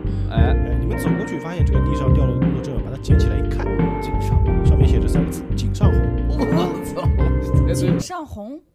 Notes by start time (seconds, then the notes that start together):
Already playing: G3 C4 D#4 F4 A#4
0.04 G1, closed hi-hat
0.36 A#1 A#3 C4 D4 F4, kick, closed hi-hat
0.41 A4
0.72 A#1, closed hi-hat
0.90 A#3 C4 D4 F4 A#4
0.95 C5
1.06 A#4, snare, clap, closed hi-hat
1.42 closed hi-hat
1.59 kick
1.72 C2 G3 C4 D4 D#4 C5, closed hi-hat
1.76 A#4
1.95 muted fingered electric bass stroke
2.05 C2 G3 C4 D4 D#4, kick
2.10 A#4, closed hi-hat
2.42 snare, clap, closed hi-hat
2.76 G#1, closed hi-hat
2.95 closed hi-hat
3.08 G1 G3 A#3 D4 F4, kick, closed hi-hat
3.13 A4
3.30 closed hi-hat
3.45 closed hi-hat
3.63 G3 A#3 D4 F4 A#4
3.68 G4
3.79 A4, snare, clap, closed hi-hat
4.13 G1, closed hi-hat
4.32 kick
4.44 F1 G3 C4 D#4 F4 G4, closed hi-hat
4.49 A#4
4.65 kick
4.79 F1 G3 C4 D#4 F4, kick
4.83 A#4, closed hi-hat
5.15 snare, clap, closed hi-hat
5.49 G1, closed hi-hat
5.81 A#1 A#3 C4 D4 F4, kick, closed hi-hat
5.86 A4
6.03 closed hi-hat
6.18 A#1, closed hi-hat
6.36 A#3 C4 D4 F4 A#4
6.41 A4
6.52 A4, snare, clap, closed hi-hat
6.87 closed hi-hat
7.05 kick
7.17 C2 G3 C4 D4 D#4 C5, closed hi-hat
7.22 A#4
7.41 muted fingered electric bass stroke
7.51 C2 G3 C4 D4 D#4, kick
7.56 C5, closed hi-hat
7.88 snare, clap, closed hi-hat